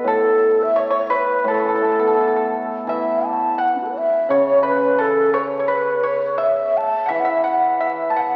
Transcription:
0.04 1.43 A2 medium
0.04 0.73 A4 medium
0.08 0.64 A4 medium
0.63 0.81 E5 loud
0.76 0.89 C#5 medium
0.76 0.95 C#5 medium
0.90 1.08 C#5 medium
0.98 1.05 C#5 medium
1.05 1.17 C#5 medium
1.10 1.43 B4 medium
1.15 1.52 B4 medium
1.44 3.60 A2 medium
1.44 1.53 A4 medium
1.51 2.55 A4 medium
1.51 1.58 A4 soft
1.60 1.67 A4 soft
1.64 2.86 E3 soft
1.69 1.74 A4 soft
1.75 1.83 A4 soft
1.82 3.25 A3 soft
1.82 1.91 A4 soft
1.92 1.98 A4 soft
1.99 3.43 B3 soft
1.99 2.06 A4 soft
2.07 2.13 A4 soft
2.14 3.61 E4 soft
2.14 2.20 A4 soft
2.21 2.26 A4 soft
2.28 2.35 A4 soft
2.36 2.44 A4 medium
2.87 5.01 E3 medium
2.87 3.34 E5 medium
2.92 3.27 E5 medium
3.26 3.62 A5 medium
3.34 3.57 C#5 medium
3.58 4.26 F#5 medium
3.58 3.75 F#5 medium
3.75 3.79 C#4 soft
3.75 3.81 E4 soft
3.82 3.85 F#4 soft
3.82 3.89 A4 soft
3.90 3.92 B4 soft
3.90 3.99 C#5 medium
3.98 4.24 E5 medium
4.24 4.35 E5 medium
4.29 6.41 C#3 medium
4.29 4.62 C#5 medium
4.33 4.68 C#5 medium
4.63 4.97 B4 medium
4.68 5.02 B4 medium
4.99 5.33 A4 medium
4.99 5.40 A4 medium
5.34 5.58 C#5 medium
5.38 5.76 C#5 medium
5.59 5.67 C#5 medium
5.68 6.02 B4 medium
5.74 6.09 B4 medium
6.03 6.38 C#5 medium
6.08 6.45 C#5 medium
6.38 7.03 E5 medium
6.44 6.79 E5 medium
6.77 7.12 A5 loud
7.06 7.23 E5 medium
7.06 7.11 F#5 medium
7.10 8.35 E3 medium
7.10 7.21 E5 medium
7.20 7.32 F#5 medium
7.25 7.43 E5 medium
7.30 7.50 E5 medium
7.44 7.79 F#5 medium
7.51 7.88 F#5 medium
7.80 8.09 E5 medium
7.87 8.22 E5 medium
8.10 8.18 A5 medium
8.16 8.35 F#5 medium
8.21 8.35 F#5 medium

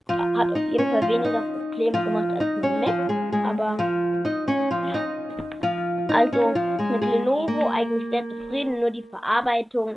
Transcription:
0.09 0.53 F3 medium
0.09 0.52 F4 loud
0.55 0.75 D#4 medium
0.55 0.76 D#5 medium
0.78 0.99 C#4 medium
0.78 0.99 C#5 medium
1.02 1.22 F3 medium
1.02 1.22 F4 medium
1.25 1.90 D#4 medium
1.25 1.90 D#5 medium
1.94 2.38 F3 medium
1.94 2.37 F4 loud
2.40 2.60 D#4 medium
2.40 2.61 D#5 medium
2.63 2.83 C#4 medium
2.63 2.84 C#5 medium
2.86 3.07 F3 medium
2.86 3.06 F4 medium
3.09 3.30 G#3 medium
3.09 3.29 G#4 medium
3.32 3.53 G#3 medium
3.32 3.53 G#4 medium
3.79 4.22 F3 medium
3.79 4.22 F4 loud
4.25 4.45 D#4 medium
4.25 4.45 D#5 medium
4.48 4.68 C#4 medium
4.48 4.68 C#5 medium
4.71 4.91 F3 medium
4.71 4.91 F4 medium
4.94 5.59 D#4 medium
4.94 5.60 D#5 medium
5.63 6.07 F3 medium
5.63 6.06 F4 medium
6.09 6.29 D#4 medium
6.09 6.30 D#5 medium
6.33 6.53 C#4 medium
6.33 6.53 C#5 medium
6.55 6.76 F3 medium
6.55 6.76 F4 medium
6.79 6.99 G#3 medium
6.79 6.99 G#4 medium
7.02 7.22 G#3 medium
7.02 7.22 G#4 medium
7.48 8.82 A#3 medium

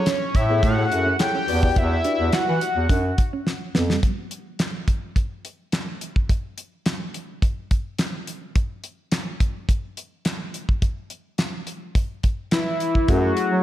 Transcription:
0.00 0.37 C#5 medium
0.06 0.17 C#4 loud
0.06 snare loud
0.06 clap loud
0.06 closed hi-hat medium
0.21 muted clean electric guitar stroke soft
0.35 0.58 A2 loud
0.35 0.64 E5 loud
0.35 kick loud
0.35 closed hi-hat medium
0.50 0.60 B3 medium
0.50 0.64 E4 medium
0.50 0.64 G#4 medium
0.50 0.64 A4 medium
0.50 0.65 C#5 loud
0.63 0.86 A2 loud
0.63 0.74 A3 medium
0.63 1.17 F#5 loud
0.63 kick loud
0.63 closed hi-hat medium
0.78 0.85 E4 medium
0.78 0.85 G#4 medium
0.78 0.85 A4 medium
0.78 0.86 C#5 loud
0.91 1.14 F#2 medium
0.91 1.07 E4 medium
0.91 1.07 G#4 medium
0.91 1.08 A4 medium
0.91 1.08 E5 medium
0.91 muted clean electric guitar stroke medium
0.91 closed hi-hat medium
1.06 1.16 C#4 medium
1.19 1.35 E4 medium
1.19 1.36 G#4 medium
1.19 1.36 A4 medium
1.19 1.36 C#5 medium
1.19 1.79 G5 loud
1.19 snare loud
1.19 clap loud
1.19 closed hi-hat medium
1.35 1.44 C#4 medium
1.48 1.71 E2 loud
1.48 1.94 F#4 medium
1.48 1.94 G4 medium
1.48 1.94 B4 medium
1.48 1.95 D5 medium
1.48 muted clean electric guitar stroke soft
1.48 open hi-hat medium
1.63 1.73 E4 medium
1.63 kick medium
1.76 1.99 E2 loud
1.76 1.87 E4 medium
1.76 2.35 E5 loud
1.76 kick loud
1.76 closed hi-hat medium
1.92 muted clean electric guitar stroke soft
2.04 2.16 D4 medium
2.04 2.65 F#4 medium
2.04 2.65 G4 medium
2.04 2.65 B4 medium
2.04 2.65 D5 medium
2.04 closed hi-hat medium
2.19 2.30 E2 medium
2.33 2.39 E3 soft
2.33 2.44 E4 medium
2.33 3.18 F#5 medium
2.33 snare loud
2.33 clap loud
2.33 closed hi-hat medium
2.48 2.59 E3 loud
2.48 muted clean electric guitar stroke soft
2.61 closed hi-hat medium
2.76 2.87 E2 medium
2.76 2.86 F#4 medium
2.89 3.13 F#2 medium
2.89 3.01 D4 medium
2.89 kick loud
2.89 closed hi-hat medium
3.18 muted clean electric guitar stroke soft
3.18 kick loud
3.18 closed hi-hat medium
3.33 3.43 C#4 medium
3.47 muted clean electric guitar stroke soft
3.47 snare medium
3.75 3.98 F2 loud
3.75 3.86 B3 medium
3.75 snare loud
3.90 4.00 G3 medium
3.90 snare medium
4.03 kick loud
4.03 closed hi-hat medium
4.31 closed hi-hat medium
4.59 snare loud
4.59 clap medium
4.59 closed hi-hat medium
4.88 kick loud
4.88 closed hi-hat medium
5.16 kick medium
5.16 closed hi-hat medium
5.45 closed hi-hat medium
5.72 snare loud
5.72 clap medium
5.72 closed hi-hat medium
6.01 closed hi-hat medium
6.16 kick medium
6.29 kick loud
6.29 closed hi-hat medium
6.58 closed hi-hat medium
6.86 snare loud
6.86 clap medium
6.86 closed hi-hat medium
7.14 closed hi-hat medium
7.42 kick loud
7.42 closed hi-hat medium
7.71 kick medium
7.71 closed hi-hat medium
7.99 snare loud
7.99 clap medium
7.99 closed hi-hat medium
8.27 closed hi-hat medium
8.55 kick loud
8.55 closed hi-hat medium
8.84 closed hi-hat medium
9.12 snare loud
9.12 clap medium
9.12 closed hi-hat medium
9.40 kick loud
9.40 closed hi-hat medium
9.69 kick loud
9.69 closed hi-hat medium
9.97 closed hi-hat medium
10.25 snare loud
10.25 clap medium
10.25 closed hi-hat medium
10.54 closed hi-hat medium
10.69 kick medium
10.82 kick loud
10.82 closed hi-hat medium
11.10 closed hi-hat medium
11.38 snare loud
11.38 clap medium
11.38 closed hi-hat medium
11.67 closed hi-hat medium
11.95 kick loud
11.95 closed hi-hat medium
12.23 kick medium
12.23 closed hi-hat medium
12.51 13.11 E4 loud
12.51 snare loud
12.51 clap medium
12.51 closed hi-hat medium
12.80 closed hi-hat medium
12.95 kick medium
13.08 13.32 F#2 loud
13.08 13.61 A3 medium
13.08 13.61 C#4 medium
13.08 13.62 E4 medium
13.08 13.62 F#4 loud
13.08 13.62 G#4 medium
13.08 kick loud
13.08 closed hi-hat medium
13.37 closed hi-hat medium
13.52 13.62 F#3 loud

